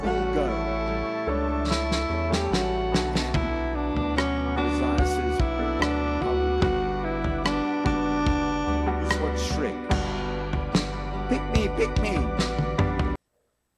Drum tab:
CC |----------------|----------------|----------------|x---------------|
SD |--------oo-oo-oo|----r-------r---|----r-------r---|----o-------o---|
T1 |----------------|----------------|----------------|-------------o--|
T2 |----------------|----------------|----------------|--------------o-|
FT |----------------|o--o----o-----o-|o--o----o-----o-|o--o----o--o---o|
BD |----------------|o-------o-o-----|o-----o-o-------|o-------o-o-----|